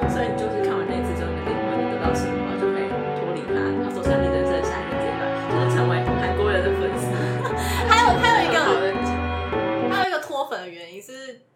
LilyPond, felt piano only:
\new Staff \with { instrumentName = "Felt piano" } { \time 7/8 \key a \mixolydian \tempo 4 = 104 b4 g'8 b4 a'8 b8 | b4 g'8 b4 g'8 b8 | cis'4 a'8 cis'4 a'8 b8 | b4 g'8 b4 a'8 b8 |
b4 g'8 b4 a'8 b8 | }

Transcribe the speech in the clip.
所以你就是看完那一次之后，你的灵魂就得到升华，就可以脱离他，然后走向你人生的下一个阶段，就是成为韩国人的粉丝。还有还有一个好的经验，还有一个脱粉的原因是。